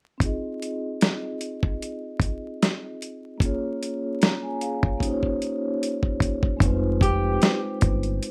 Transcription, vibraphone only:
0.18 C4 D#4
0.22 F4 G#4
0.26 D#5
3.38 A#3 C#4
3.42 F4 G#4 C#5
4.21 C#5 A#5
4.42 G#5
4.61 G#4 F5
4.83 F4 C#5
4.97 A#3 C#4 D#4
5.03 G4 C5
5.12 C#5
6.57 G#3 C4
6.61 D#4 F4 B4
6.71 C5

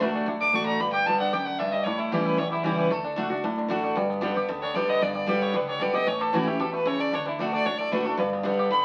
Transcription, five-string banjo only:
Already playing: D4
0.02 A3
0.15 D4
0.28 D4
0.41 D3
0.54 D4
0.67 D4
0.80 G3
0.94 G4
1.07 B3
1.20 D4
1.33 G4
1.47 G3
1.60 D4
1.73 G3
1.86 G3
2.00 E4
2.13 G3
2.25 E4
2.39 G3
2.52 G4
2.65 E4
2.78 G3
2.91 A3
3.05 D4
3.18 A3
3.31 D4
3.45 D4
3.58 D3
3.71 D4
3.84 D4
3.97 G3
4.10 B3
4.23 D4
4.37 G4
4.50 B3
4.63 D4
4.76 G3
4.90 B3
5.02 D4
5.16 G3
5.29 G4
5.42 B3
5.55 G3
5.68 D4
5.81 G3
5.94 G4
6.07 C#4
6.21 G4
6.34 C#4
6.47 E4
6.60 G4
6.73 A3
6.87 E4
7.00 A3
7.13 D4
7.26 D4
7.40 D4
7.53 D4
7.66 D4
7.80 A3
7.93 D4
8.06 A3
8.20 G3
8.33 B3
8.46 D4
8.59 G4
8.73 B3

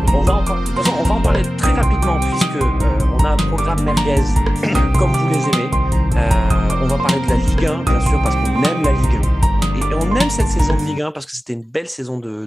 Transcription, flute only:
1.63 G5
2.80 A#5
3.00 C6
4.75 G5
5.92 A#5
6.12 A5
7.87 G5
9.04 A#5
9.23 C6

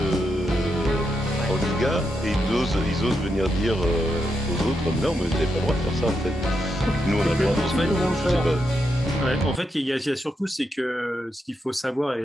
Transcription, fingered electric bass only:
0.11 C#1
0.48 F#1
0.85 C#1
1.60 E1
1.97 C#1
2.34 F#1
2.71 E1
3.09 C#1
3.45 F#1
3.83 C#1
4.58 E1
4.95 C#1
5.31 F#1
5.69 E1
6.06 C#1
6.43 F#1
6.80 C#1
7.54 E1
7.93 C#1
8.29 B1
9.04 C#1
9.41 F#1

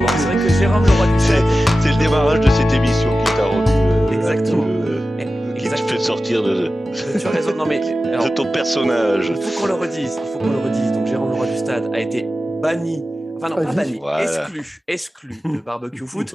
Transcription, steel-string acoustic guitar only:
Already playing: F#2 A#3 C#4
0.09 F#4
0.33 A#3
0.49 C#4
0.73 A#3
0.89 A2
1.13 C#4
1.28 A4
1.52 C#4
1.68 A4
1.92 A3
2.08 C#4
2.32 A3
2.71 C#4
2.87 A4
3.11 C#4
3.28 A4
3.52 A3
3.67 C#4
3.91 A3
4.08 A2
4.47 C#4
4.86 B3
5.26 C#4
5.65 A4
6.05 C#4
6.45 B3
6.86 C#4
7.25 G#3
7.65 E4
8.04 B3
8.44 E4
8.84 G#4
9.24 E4
9.63 B3
10.04 E4
10.40 A2 A3
10.46 B3 C#4
10.52 E4

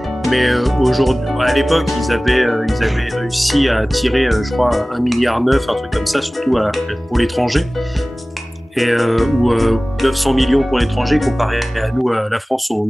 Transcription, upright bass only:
0.04 D2
0.66 B1
1.07 A1
1.47 C#2
2.69 B1
3.09 B1
4.32 C#2
4.71 D#2
5.52 D#2
5.93 E2
6.52 E2
7.15 D#2
7.56 B1
7.96 E2
9.19 F#1
9.58 F#1
10.81 G#1
11.22 A#1

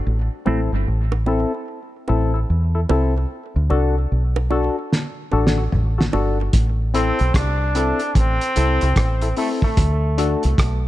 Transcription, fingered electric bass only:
0.07 A1
0.47 A1
0.72 G1
0.88 A1
2.10 A1
2.50 E2
2.90 C2
3.56 D2
3.71 C2
4.12 B1
5.33 A1
5.73 A1
6.14 G1
6.54 A1
7.21 B1
7.35 C2
8.16 A1
8.57 C2
8.83 C2
8.97 A1
9.78 D2
10.45 C2
10.59 B1

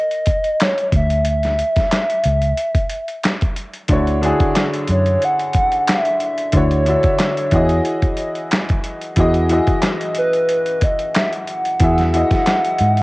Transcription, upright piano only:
3.89 D3 D4 E4 F#4
3.93 C#5
4.22 D3 D4 E4 F#4
4.26 G#4
6.53 D3 D4 E4 F#4
6.57 C#5
6.85 D3 D4 E4 F#4
6.90 E5
7.51 E3 E4 F#4 G#4
7.55 D#5
9.16 E3 E4 F#4 G#4
9.20 D#5
9.49 E3 E4 F#4 G#4
9.53 D#5
11.80 E3 E4 F#4 G#4
11.84 E5
12.13 E3 E4 F#4 G#4
12.17 D#5

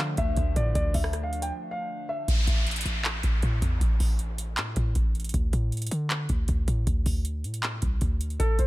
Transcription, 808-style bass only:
Already playing: D3
0.18 D2
0.37 D2
0.56 A2
0.75 D2
0.95 D2
2.28 A1
2.48 A1
2.86 A1
3.24 A1
3.43 A2
3.62 E2
3.81 A1
4.00 A1
4.57 A2
4.77 A2
4.96 A1
5.34 D2
5.53 A2
5.91 D3
6.30 D2
6.49 D2
6.68 A2
6.87 D2
7.06 D2
7.44 A2
7.83 C2
8.02 D2
8.40 A1
8.59 A1

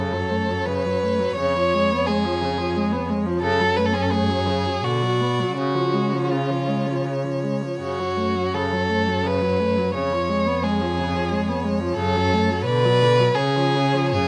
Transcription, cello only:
Already playing: F#2
1.38 F2
3.44 F#2
4.84 B2
5.56 C#3
7.81 F#2
9.95 F2
11.98 F#2
12.66 B2
13.37 C#3
14.14 F#2

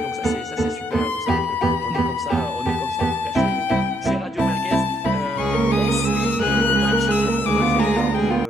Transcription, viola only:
0.23 B3
0.58 B3
0.93 B3
1.27 B3
1.62 B3
1.97 B3
2.31 B3
2.66 B3
3.01 B3
3.36 C4
3.71 C4
4.06 C4
4.38 C4
4.72 C4
5.05 C4
5.39 G#3
5.57 A#3
5.72 G#3
5.89 A#3
6.06 G#3
6.23 A#3
6.39 G#3
6.56 A#3
6.74 G#3
6.91 A#3
7.09 G#3
7.27 A#3
7.44 G#3
7.61 B3
7.80 G#3
7.96 B3
8.13 G#3
8.30 B3

